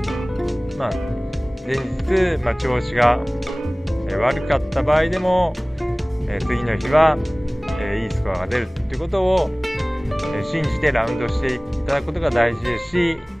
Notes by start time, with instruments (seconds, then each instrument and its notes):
Already playing: fingered electric bass A1, tine electric piano C3 G3 B3 C4 G4 A4
0.04 tine electric piano A4, closed hi-hat
0.08 hollow-body jazz guitar C4 G4 B4, tine electric piano C4, cross-stick
0.29 tine electric piano D4 B4
0.48 closed hi-hat
0.71 closed hi-hat
0.90 fingered electric bass G1, hollow-body jazz guitar C4, tine electric piano G4 E5, kick, closed hi-hat
0.95 hollow-body jazz guitar G4 B4
1.33 fingered electric bass G1, kick, closed hi-hat
1.57 closed hi-hat
1.74 cross-stick, closed hi-hat
1.99 kick
2.17 fingered electric bass B1, closed hi-hat
2.60 tine electric piano D3 F#3 A3 D4 B4, closed hi-hat
2.97 tine electric piano B4
3.02 tine electric piano C4 A4, muted fingered electric bass stroke, kick, closed hi-hat
3.27 fingered electric bass A1, closed hi-hat
3.42 closed hi-hat
3.47 hollow-body jazz guitar D4 A4 B4, cross-stick
3.69 muted fingered electric bass stroke
3.87 fingered electric bass A1, tine electric piano E4 C5, kick, closed hi-hat
4.10 tine electric piano F#4 D5, closed hi-hat
4.31 fingered electric bass F#1, hollow-body jazz guitar D4 A4 B4, closed hi-hat
4.52 kick
4.72 muted fingered electric bass stroke, kick, closed hi-hat
4.96 fingered electric bass A1, closed hi-hat
5.13 cross-stick, closed hi-hat
5.38 fingered electric bass A1
5.55 fingered electric bass B1, closed hi-hat
5.78 fingered electric bass A#1, closed hi-hat
5.99 fingered electric bass A1, tine electric piano C4 A4, kick, closed hi-hat
6.35 tine electric piano F#4
6.40 tine electric piano C3 G3 B3 G4, kick, closed hi-hat
6.81 tine electric piano A4, closed hi-hat
6.85 hollow-body jazz guitar C4 G4 B4, tine electric piano C4, cross-stick
7.06 tine electric piano D4 B4
7.25 closed hi-hat
7.48 closed hi-hat
7.68 fingered electric bass G1, hollow-body jazz guitar C4 G4 B4, tine electric piano G4 E5, kick, closed hi-hat
8.10 fingered electric bass G1, kick, closed hi-hat
8.35 closed hi-hat
8.51 cross-stick, closed hi-hat
8.76 kick
8.94 fingered electric bass B1, closed hi-hat
9.37 tine electric piano D4 A4, closed hi-hat
9.79 tine electric piano B3 G4, muted fingered electric bass stroke, kick, closed hi-hat
10.03 fingered electric bass A1
10.19 hollow-body jazz guitar D4, tine electric piano A4, closed hi-hat
10.24 tine electric piano D3 F#3 A3 D4, hollow-body jazz guitar A4 B4, cross-stick
10.46 muted fingered electric bass stroke
10.64 fingered electric bass A1, kick, closed hi-hat
10.87 closed hi-hat
11.07 hollow-body jazz guitar D4 A4 B4, tine electric piano D4 B4, closed hi-hat
11.29 kick
11.49 muted fingered electric bass stroke, closed hi-hat
11.72 fingered electric bass F#1, closed hi-hat
11.89 muted fingered electric bass stroke, cross-stick, closed hi-hat
12.14 fingered electric bass A1
12.31 hollow-body jazz guitar D4 A4, closed hi-hat
12.36 hollow-body jazz guitar B4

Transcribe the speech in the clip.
まあ、前日、まあ、調子が悪かった場合でも、え次の日は、えいいスコアが出るということを、信じてラウンドしていただくことが大事ですし